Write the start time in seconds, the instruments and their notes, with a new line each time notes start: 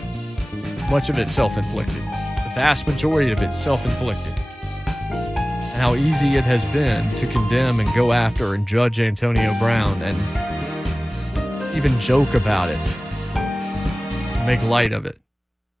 Already playing: tine electric piano G#3 D4 F4 A#4, violin section F4 F5
0.03 fingered electric bass A#1
0.13 fingered electric bass A#2, open hi-hat
0.38 violin section D4 D5, kick, snare
0.52 fingered electric bass G#2
0.63 fingered electric bass G#2, snare
0.77 fingered electric bass A#1, snare
0.82 grand piano G#5
0.88 grand piano G5, kick, snare
1.02 fingered electric bass C2
1.14 fingered electric bass D2, grand piano F5, snare
1.27 fingered electric bass G1, snare
1.36 fingered electric bass G#1, tine electric piano G3 G#3 D#4 C5, violin section D#4 D#5, grand piano G#5, kick, closed hi-hat
1.52 closed hi-hat
1.63 open hi-hat
1.77 fingered electric bass A#1, closed hi-hat
1.88 fingered electric bass G#1, kick, snare
1.99 closed hi-hat
2.07 grand piano G#5
2.12 fingered electric bass G#1, grand piano G5, open hi-hat
2.26 closed hi-hat
2.36 grand piano G5, kick, closed hi-hat
2.51 closed hi-hat
2.63 fingered electric bass C2, open hi-hat
2.77 closed hi-hat
2.87 fingered electric bass G#1, tine electric piano G#3 D#4 G4 C5, kick, snare
3.01 closed hi-hat
3.11 fingered electric bass G1, grand piano D#5, open hi-hat
3.26 closed hi-hat
3.36 fingered electric bass F1, tine electric piano G3 D#4 F4 C5, violin section G#4 G#5, grand piano F5, kick, closed hi-hat
3.42 tine electric piano G#3
3.51 closed hi-hat
3.61 grand piano F5, open hi-hat
3.76 fingered electric bass G1, closed hi-hat
3.87 fingered electric bass F1, grand piano D#5, kick, snare
4.00 closed hi-hat
4.13 fingered electric bass F1, open hi-hat
4.27 closed hi-hat
4.37 violin section G4 G5, kick, closed hi-hat
4.51 closed hi-hat
4.62 fingered electric bass G1, open hi-hat
4.76 closed hi-hat
4.87 grand piano G5, kick, snare
5.01 fingered electric bass G#1, closed hi-hat
5.10 fingered electric bass A#1, tine electric piano G#3 D#4 F4 A#4, violin section F4 F5, grand piano F5, open hi-hat
5.26 fingered electric bass G#1, closed hi-hat
5.36 fingered electric bass A#1, string section D#3 G#3 A#3, grand piano G#5, kick, closed hi-hat
5.50 closed hi-hat
5.61 open hi-hat
5.75 fingered electric bass C2, closed hi-hat
5.87 fingered electric bass A#1, kick, snare
5.98 closed hi-hat
6.11 fingered electric bass A#1, grand piano G5, open hi-hat
6.25 closed hi-hat
6.36 grand piano G5, kick, closed hi-hat
6.49 closed hi-hat
6.61 fingered electric bass D#2, open hi-hat
6.76 closed hi-hat
6.86 fingered electric bass A#1, grand piano F5, kick, snare
7.00 closed hi-hat
7.10 fingered electric bass G#1, tine electric piano G#3 D#4 F4 A#4, open hi-hat
7.24 closed hi-hat
7.36 fingered electric bass A#1, grand piano C6, kick, closed hi-hat
7.49 closed hi-hat
7.60 open hi-hat
7.75 fingered electric bass C2, closed hi-hat
7.86 fingered electric bass A#1, violin section D#4 D#5, grand piano A#5, kick, snare
7.98 closed hi-hat
8.11 fingered electric bass A#1, open hi-hat
8.25 closed hi-hat
8.35 kick, crash
9.34 fingered electric bass D#2, string section D#3 F4 G4, tine electric piano G3 A#3 D#4 F4 A#4, violin section D#4 D#5, grand piano G5, kick, crash
9.60 open hi-hat
9.75 fingered electric bass D2
9.86 kick, snare, closed hi-hat
10.11 fingered electric bass D#2, open hi-hat
10.35 grand piano F5, kick, closed hi-hat
10.50 fingered electric bass D#2
10.60 fingered electric bass D#3, open hi-hat
10.85 fingered electric bass D#2, kick, snare, closed hi-hat
11.10 fingered electric bass A#1, open hi-hat
11.34 fingered electric bass C2, string section C3 D#3 A#3, tine electric piano G3 C4 D4 D#4 A#4, violin section F4 F5, grand piano D#5, kick, closed hi-hat
11.60 grand piano C5, open hi-hat
11.74 fingered electric bass C2
11.86 kick, snare, closed hi-hat
12.11 fingered electric bass A#1, open hi-hat
12.36 kick, closed hi-hat
12.49 fingered electric bass C2
12.61 open hi-hat
12.74 fingered electric bass D#2
12.86 kick, snare, closed hi-hat
13.11 fingered electric bass G#1, open hi-hat
13.34 fingered electric bass A#1, tine electric piano G3 A#3 C#4 D#4 A4, string section G3 C#4, violin section D#4 D#5, grand piano G5, kick, closed hi-hat
13.43 tine electric piano A#4
13.60 open hi-hat
13.74 fingered electric bass G1
13.85 kick, snare, closed hi-hat
14.11 fingered electric bass A#1, open hi-hat
14.35 grand piano F5, kick, closed hi-hat
14.49 fingered electric bass A#1
14.60 fingered electric bass A#2, open hi-hat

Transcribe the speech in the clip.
Much of it self inflicted, the vast majority of it self inflicted. And how easy it has been to condemn and go after and judge Antonio Brown and even joke about it, make light of it.